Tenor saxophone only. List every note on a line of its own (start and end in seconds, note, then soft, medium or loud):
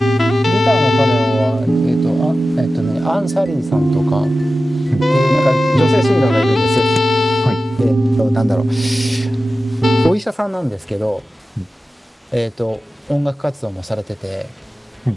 0.00 0.16 G4 medium
0.19 0.32 E4 medium
0.31 0.41 G4 medium
0.44 1.66 A4 medium
5.02 5.79 C5 loud
5.78 6.01 A4 medium
6.04 6.32 G4 medium
6.30 6.45 E4 medium
6.44 6.57 G4 medium
6.56 8.02 A4 loud
9.84 10.07 A4 medium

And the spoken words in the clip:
ギターの彼はえっ、とあえっ、とねアン・サリーさんとかっていうなんか女性シンガーがいるんです。はい。えっ、となんだろう。お医者さんなんですけど、えっ、と音楽活動もされてて、